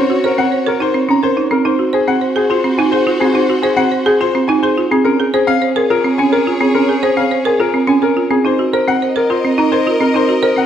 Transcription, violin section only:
0.00 1.47 F#4 medium
0.00 1.47 C#5 medium
1.65 4.86 F#4 medium
1.65 4.86 C5 medium
5.05 8.27 G#4 medium
5.05 8.27 C#5 medium
8.45 10.65 A#4 medium
8.45 10.65 D#5 medium

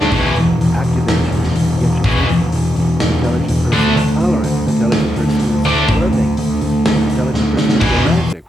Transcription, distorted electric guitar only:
0.00 0.12 D3 medium
0.00 0.12 A3 loud
0.00 0.12 D4 medium
0.12 0.32 E2 medium
0.12 0.31 B2 loud
0.12 0.32 E3 loud
2.06 2.24 E2 medium
2.06 2.24 B2 loud
2.06 2.25 E3 loud
3.72 3.92 D3 medium
3.72 3.92 A3 loud
3.72 3.92 D4 loud
5.65 5.85 D3 medium
5.65 5.85 A3 loud
5.65 5.85 D4 loud
7.81 8.01 E2 medium
7.81 8.01 B2 medium
7.81 8.01 E3 loud

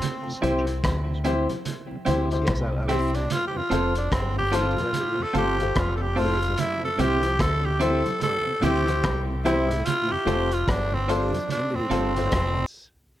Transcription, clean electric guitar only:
0.42 0.64 C4 medium
0.42 0.64 E4 loud
0.42 0.65 G4 medium
0.42 0.65 C5 medium
1.24 1.46 C4 medium
1.24 1.47 E4 medium
1.24 1.47 G4 medium
1.24 1.47 C5 medium
2.05 2.28 C4 medium
2.05 2.28 E4 loud
2.05 2.28 G4 medium
2.05 2.29 C5 medium
2.88 3.10 C4 medium
2.88 3.11 E4 medium
2.88 3.11 G4 medium
2.88 3.11 C5 medium
3.70 3.92 C4 medium
3.70 3.92 F4 medium
3.70 3.93 A4 medium
3.70 3.93 C5 medium
4.52 4.74 C4 medium
4.52 4.74 F4 medium
4.52 4.74 A4 medium
4.52 4.75 C5 medium
5.33 5.56 C4 medium
5.33 5.56 F4 medium
5.33 5.56 A4 medium
5.33 5.57 C5 medium
6.16 6.38 C4 medium
6.16 6.38 F4 medium
6.16 6.39 A4 medium
6.16 6.39 C5 medium
6.98 7.20 C4 medium
6.98 7.21 E4 medium
6.98 7.21 G4 medium
6.98 7.21 C5 loud
7.80 8.02 C4 medium
7.80 8.02 E4 medium
7.80 8.03 G4 medium
7.80 8.03 C5 loud
8.62 8.84 C4 medium
8.62 8.85 E4 medium
8.62 8.85 G4 loud
8.62 8.85 C5 medium
9.45 9.67 C4 medium
9.45 9.67 E4 medium
9.45 9.67 G4 medium
9.45 9.68 C5 loud
10.27 10.49 C4 medium
10.27 10.49 F4 medium
10.27 10.49 A4 loud
10.27 10.49 C5 loud
11.08 11.30 C4 medium
11.08 11.31 F4 medium
11.08 11.31 A4 medium
11.08 11.31 C5 medium
11.90 12.12 C4 medium
11.90 12.13 F4 medium
11.90 12.13 A4 medium
11.90 12.13 C5 medium

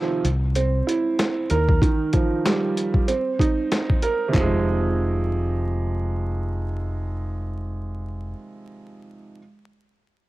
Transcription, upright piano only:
0.00 0.24 C3 medium
0.00 0.24 D#3 medium
0.00 0.24 F3 medium
0.56 1.50 C4 medium
0.87 1.50 E4 medium
1.50 3.08 A#4 medium
1.82 3.08 D#3 medium
2.13 3.08 F3 medium
2.45 3.08 G3 medium
3.08 4.34 C4 medium
3.40 4.34 D#4 medium
4.03 4.34 A#4 medium
4.28 8.30 C3 medium
4.32 8.32 D#3 medium
4.36 8.34 F3 medium
4.40 8.36 G#3 medium

